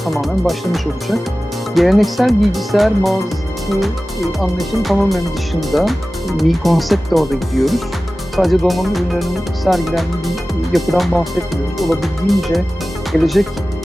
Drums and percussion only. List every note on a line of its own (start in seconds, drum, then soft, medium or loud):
0.13 closed hi-hat medium
0.13 cabasa soft
0.24 kick loud
0.24 closed hi-hat medium
0.24 cabasa soft
0.38 closed hi-hat soft
0.38 cabasa soft
0.49 open hi-hat loud
0.49 cabasa medium
0.64 cabasa soft
0.75 kick loud
0.75 clap loud
0.75 closed hi-hat medium
0.75 cabasa soft
0.90 cabasa soft
1.01 open hi-hat loud
1.01 cabasa medium
1.16 cabasa soft
1.26 kick loud
1.26 closed hi-hat medium
1.26 cabasa soft
1.41 cabasa soft
1.52 open hi-hat loud
1.52 cabasa medium
1.66 closed hi-hat soft
1.66 cabasa soft
1.66 high woodblock medium
1.77 kick loud
1.77 clap loud
1.77 closed hi-hat medium
1.77 cabasa soft
1.92 closed hi-hat medium
1.92 cabasa soft
1.92 high woodblock medium
2.03 open hi-hat medium
2.03 cabasa medium
2.17 closed hi-hat medium
2.17 cabasa soft
2.29 kick loud
2.29 closed hi-hat medium
2.29 cabasa soft
2.43 clap soft
2.43 closed hi-hat soft
2.43 cabasa soft
2.54 open hi-hat loud
2.54 cabasa medium
2.69 cabasa soft
2.80 kick loud
2.80 clap loud
2.80 closed hi-hat medium
2.80 cabasa soft
2.95 cabasa soft
3.06 open hi-hat medium
3.06 cabasa medium
3.21 cabasa soft
3.31 kick loud
3.31 closed hi-hat medium
3.31 cabasa soft
3.47 cabasa soft
3.57 open hi-hat loud
3.57 cabasa medium
3.71 closed hi-hat soft
3.71 cabasa soft
3.71 high woodblock medium
3.83 kick loud
3.83 clap loud
3.83 closed hi-hat medium
3.83 cabasa soft
3.97 closed hi-hat medium
3.97 cabasa soft
3.97 high woodblock medium
4.09 open hi-hat medium
4.09 cabasa medium
4.23 closed hi-hat medium
4.23 cabasa soft
4.34 kick loud
4.34 closed hi-hat medium
4.34 cabasa soft
4.49 closed hi-hat soft
4.49 cabasa soft
4.60 open hi-hat loud
4.60 cabasa medium
4.75 cabasa soft
4.85 kick loud
4.85 clap loud
4.85 closed hi-hat medium
4.85 cabasa soft
5.01 cabasa soft
5.11 open hi-hat medium
5.11 cabasa medium
5.27 cabasa soft
5.37 kick loud
5.37 closed hi-hat medium
5.37 cabasa soft
5.52 cabasa soft
5.63 open hi-hat loud
5.63 cabasa medium
5.77 closed hi-hat soft
5.77 cabasa soft
5.77 high woodblock medium
5.88 kick loud
5.88 clap loud
5.88 closed hi-hat medium
5.88 cabasa soft
6.03 closed hi-hat medium
6.03 cabasa soft
6.03 high woodblock medium
6.14 open hi-hat medium
6.14 cabasa medium
6.28 closed hi-hat medium
6.28 cabasa soft
6.39 kick loud
6.39 closed hi-hat medium
6.39 cabasa soft
6.54 clap soft
6.54 closed hi-hat soft
6.54 cabasa soft
6.65 open hi-hat loud
6.65 cabasa medium
6.80 closed hi-hat soft
6.80 cabasa soft
6.90 kick loud
6.90 clap loud
6.90 closed hi-hat medium
6.90 cabasa soft
7.05 closed hi-hat soft
7.05 cabasa soft
7.16 open hi-hat medium
7.16 cabasa medium
7.31 cabasa soft
7.42 kick loud
7.42 closed hi-hat medium
7.42 crash medium
7.42 cabasa soft
7.57 cabasa soft
7.68 open hi-hat loud
7.68 cabasa medium
7.82 closed hi-hat soft
7.82 cabasa soft
7.82 high woodblock medium
7.93 kick loud
7.93 clap loud
7.93 closed hi-hat medium
7.93 cabasa soft
8.08 closed hi-hat medium
8.08 cabasa soft
8.08 high woodblock medium
8.19 open hi-hat medium
8.19 cabasa medium
8.33 closed hi-hat medium
8.33 cowbell medium
8.33 cabasa soft
8.44 kick loud
8.44 closed hi-hat medium
8.44 cabasa soft
8.59 closed hi-hat soft
8.59 cabasa soft
8.70 open hi-hat loud
8.70 cowbell medium
8.70 cabasa medium
8.85 cabasa soft
8.96 kick loud
8.96 clap loud
8.96 closed hi-hat medium
8.96 cabasa soft
9.10 cowbell medium
9.10 cabasa soft
9.21 open hi-hat medium
9.21 cabasa medium
9.36 cabasa soft
9.47 kick loud
9.47 closed hi-hat medium
9.47 cabasa soft
9.62 cabasa soft
9.72 open hi-hat loud
9.72 cabasa medium
9.87 closed hi-hat soft
9.87 cowbell medium
9.87 cabasa soft
9.87 high woodblock medium
9.98 kick loud
9.98 clap loud
9.98 closed hi-hat medium
9.98 cabasa soft
10.13 closed hi-hat medium
10.13 cabasa soft
10.13 high woodblock medium
10.24 open hi-hat loud
10.24 cabasa medium
10.38 closed hi-hat medium
10.38 cowbell medium
10.38 cabasa soft
10.49 kick loud
10.49 closed hi-hat medium
10.49 cabasa soft
10.64 clap soft
10.64 closed hi-hat soft
10.64 cabasa soft
10.75 open hi-hat loud
10.75 cabasa medium
10.90 cabasa soft
11.01 kick loud
11.01 clap loud
11.01 closed hi-hat medium
11.01 cabasa soft
11.16 cabasa soft
11.26 open hi-hat loud
11.26 cabasa medium
11.42 cabasa soft
11.52 kick loud
11.52 closed hi-hat medium
11.52 cabasa soft
11.67 cabasa soft
11.78 open hi-hat loud
11.78 cabasa medium
11.92 closed hi-hat soft
11.92 cabasa soft
11.92 high woodblock medium
12.03 kick loud
12.03 clap loud
12.03 closed hi-hat medium
12.03 cabasa soft
12.18 closed hi-hat medium
12.18 cabasa soft
12.18 high woodblock medium
12.29 open hi-hat loud
12.29 cabasa medium
12.43 closed hi-hat medium
12.43 cowbell medium
12.43 cabasa soft
12.55 kick loud
12.55 closed hi-hat medium
12.55 cabasa soft
12.69 closed hi-hat soft
12.69 cabasa soft
12.81 open hi-hat loud
12.81 cowbell medium
12.81 cabasa medium
12.96 cabasa soft
13.06 kick loud
13.06 clap loud
13.06 closed hi-hat medium
13.06 cabasa soft
13.20 cowbell medium
13.20 cabasa soft
13.32 open hi-hat loud
13.32 cabasa medium
13.47 cabasa soft
13.57 kick loud
13.57 closed hi-hat medium
13.57 cabasa soft
13.72 closed hi-hat soft
13.72 cabasa soft